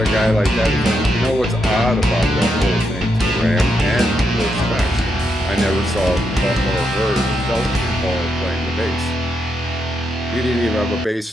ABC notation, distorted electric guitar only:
X:1
M:4/4
L:1/8
Q:1/4=152
K:Em
V:1 name="Distorted electric guitar" clef=bass
A,, A,, ^A,, D, ^D, A,, z =A,, | A,, A,, ^A,, D, ^D, A,, z =A,, | A,, A,, ^A,, D, ^D, A,, A,,2 | [E,,B,,E,]8 |
[C,G,C]6- [C,G,C] [E,,B,,E,]- | [E,,B,,E,]8- | [E,,B,,E,]8 |]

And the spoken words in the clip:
a guy like that. And you know what's odd about that whole thing to Ram and those tracks? I never saw or heard, felt Paul playing the bass. He didn't even have a bass